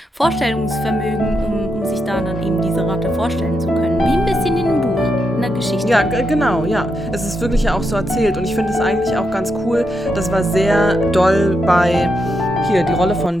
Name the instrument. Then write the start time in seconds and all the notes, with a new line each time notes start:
grand piano
0.22 D2 F#5
0.56 D3 A3 F#4
0.71 G5
0.87 D3 A3 F#4 F#5
1.20 A2 E5
1.51 D3 A3 F#4
1.82 D3 A3 F#4 D5
2.13 A1 C#5
2.44 E3 A3 E4
2.58 E5
2.75 E3 A3 E4 B4
3.04 E2 C#5
3.37 E3 A3 E4
3.68 E3 A3 E4 E5
4.00 B1 G5
4.32 D3 G3 G4 F#5
4.65 D3 G3 G4 E5
4.97 B1 D5
5.13 C#5
5.31 D3 G3 G4
5.65 D3 G3 G4 D5
5.99 A1 F#5
6.36 D3 A3 E4
6.71 D3 A3 E4 E5
7.08 A1
7.42 C#3 A3 A4
7.77 C#3 A3 A4
8.10 D2 F#5
8.43 D3 A3 A4
8.58 G5
8.75 D3 A3 A4 F#5
9.07 A2 E5
9.40 D3 A3 A4
9.74 D3 A3 A4 D5
10.06 A1 C#5
10.38 E3 A3 A4
10.53 E5
10.70 E3 A3 A4 B4
11.01 E2 C#5
11.33 E3 A3 A4
11.63 E3 A3 A4 E5
11.94 B1 G5
12.25 D3 D4 G4
12.40 A5
12.56 D3 D4 G4 G5
12.87 A1 F#5
13.17 D3 D4 A4 D5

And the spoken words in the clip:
Vorstellungsvermögen, um, um sich da dann eben diese Ratte vorstellen zu können. Wie ein bisschen in einem Buch, in einer Geschichte. Ja, genau, ja. Es ist wirklich ja auch so erzählt und ich finde es eigentlich auch ganz cool. Das war sehr doll bei hier die Rolle von